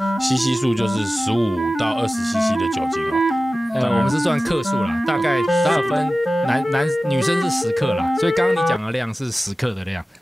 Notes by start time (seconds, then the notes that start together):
0.00 G3
0.18 C4
0.38 E4
0.57 F4
0.78 G3
0.97 D4
1.17 C4
1.35 F4
1.57 E4
1.75 D4
1.93 C4
2.13 A#3
2.34 A3
2.55 E4
2.73 C4
2.93 G4
3.12 E4
3.31 C4
3.53 A#3
3.70 A3
3.89 G3
4.10 D4
4.29 A#3
4.48 F4
4.64 G3
4.86 A#3
5.05 E4
5.25 F4
5.47 F3
5.70 G4
5.90 C4
6.10 A#4
6.25 F3
6.45 C4
6.64 A4
6.83 A#4
7.03 F3
7.22 G4
7.43 C4
7.63 A#4
7.80 F3
7.99 C4
8.18 A4
8.36 A#4
8.56 E3